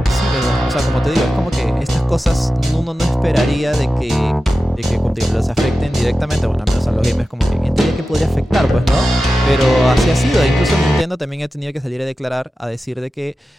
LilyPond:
<<
  \new Staff \with { instrumentName = "Picked electric bass" } { \clef bass \time 6/8 \key b \minor \tempo 4. = 54 b,,8 b,,8 b,,8 b,,8 b,,8 b,,8 | b,,4 b,,4 b,,8 d,8 | e,,8 e,,8 e,,8 e,,8 e,,8 e,,8 | e,,4 e,,4 e,,8 e,,8 |
b,,8 b,,8 b,,8 b,,8 b,,8 d,8 | }
  \new DrumStaff \with { instrumentName = "Drums" } \drummode { \time 6/8 <cymc bd>8 hh8 hh8 <hh sn>8 hh8 hh8 | <hh bd>8 hh8 hh8 <hh sn>8 hh8 hh8 | <hh bd>8 hh8 hh8 <hh sn>8 hh8 hh8 | <hh bd>8 hh8 <hh bd>8 <hh sn>8 hh8 sn16 tomfh16 |
<cymc bd>8 cymr8 cymr8 <bd cymr sn>8 cymr8 cymr8 | }
>>